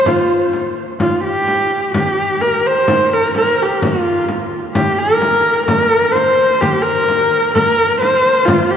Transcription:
0.06 horsehead fiddle F4, frame drum
0.31 frame drum
0.53 frame drum
0.77 frame drum
1.00 horsehead fiddle F4, frame drum
1.24 horsehead fiddle G4, frame drum
1.48 frame drum
1.94 horsehead fiddle G4, frame drum
2.18 frame drum
2.41 horsehead fiddle A#4, frame drum
2.67 horsehead fiddle C5
2.88 frame drum
3.12 horsehead fiddle A#4, frame drum
3.35 horsehead fiddle A#4, frame drum
3.62 horsehead fiddle G4
3.82 horsehead fiddle F4, frame drum
4.05 frame drum
4.29 frame drum
4.52 frame drum
4.75 horsehead fiddle G4, frame drum
4.99 horsehead fiddle A#4
5.22 frame drum
5.67 horsehead fiddle A#4, frame drum
5.92 frame drum
6.12 horsehead fiddle C5, frame drum
6.39 frame drum
6.61 horsehead fiddle G4, frame drum
6.83 horsehead fiddle A#4, frame drum
7.08 frame drum
7.54 horsehead fiddle A#4, frame drum
7.79 frame drum
8.01 horsehead fiddle C5, frame drum
8.26 frame drum
8.46 horsehead fiddle F4, frame drum
8.71 horsehead fiddle G4, frame drum

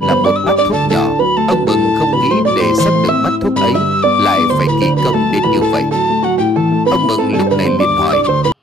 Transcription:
Already playing: upright piano G2, five-string banjo B4, tin whistle B5
0.10 upright piano B3, five-string banjo C5
0.25 upright piano D4, five-string banjo D5, tin whistle D6
0.36 tin whistle E6
0.44 upright piano G4
0.48 five-string banjo D5, tin whistle D6
0.57 upright piano D4, five-string banjo D5, tin whistle D6
0.73 upright piano D2, five-string banjo A4, tin whistle A5
0.90 upright piano A2, five-string banjo A4, tin whistle A5
1.05 upright piano D3
1.19 upright piano F#3, five-string banjo B4, tin whistle B5
1.37 upright piano A3, five-string banjo A4, tin whistle A5
1.52 upright piano F#3, five-string banjo B4
1.67 upright piano A2, five-string banjo A4, tin whistle A5
1.85 upright piano A4
1.99 upright piano D3
2.13 upright piano F#3, five-string banjo B4, tin whistle B5
2.31 upright piano A3, five-string banjo C5, tin whistle C6
2.45 upright piano F#3, five-string banjo D5, tin whistle D6
2.60 upright piano A2, five-string banjo C5, tin whistle C6
2.78 upright piano E3, five-string banjo C5, tin whistle C6
2.94 upright piano A3
3.08 upright piano C4, five-string banjo E5, tin whistle E6
3.26 upright piano E4
3.42 upright piano C4
3.56 upright piano G2, five-string banjo B4, tin whistle B5
3.74 upright piano D3, five-string banjo E5, tin whistle E6
3.89 upright piano G3
4.03 upright piano B3, five-string banjo D5, tin whistle D6
4.22 upright piano D4
4.36 upright piano B3
4.50 upright piano D2, five-string banjo C5, tin whistle C6
4.67 upright piano A2, five-string banjo B4, tin whistle B5
4.81 upright piano D3, five-string banjo C5
4.97 upright piano F#3, five-string banjo B4, tin whistle B5
5.13 upright piano A3, five-string banjo A4, tin whistle A5
5.30 upright piano F#3
5.43 upright piano A2, five-string banjo B4, tin whistle B5
5.61 five-string banjo A4, upright piano A4, tin whistle A5
5.78 upright piano D3
5.91 upright piano F#3, five-string banjo A4, tin whistle A5
6.10 upright piano A3
6.23 upright piano F#3, five-string banjo F#4, tin whistle F#5
6.38 upright piano A2, five-string banjo G4, tin whistle G5
6.56 upright piano E3, five-string banjo A4, tin whistle A5
6.71 upright piano A3
6.86 upright piano C4, five-string banjo B4, tin whistle B5
7.03 upright piano E4
7.18 upright piano C4, five-string banjo A4, tin whistle A5
7.33 upright piano G2, five-string banjo A4, tin whistle A5
7.47 upright piano D3, five-string banjo C5
7.51 five-string banjo B4, tin whistle B5
7.65 upright piano B3, five-string banjo C5, tin whistle C6
7.80 upright piano D4, five-string banjo D5, tin whistle D6
7.98 upright piano G4
8.09 five-string banjo D5, tin whistle D6 E6
8.13 upright piano D4
8.24 upright piano D2, tin whistle C6 D6
8.29 five-string banjo C5
8.44 upright piano A2, five-string banjo B4, tin whistle B5

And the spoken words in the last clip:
là một bát thuốc nhỏ, Ông Mừng không nghĩ để sắc được bát thuốc ấy Lại phải kỳ công đến như vậy. Ông Mừng lúc này liền hỏi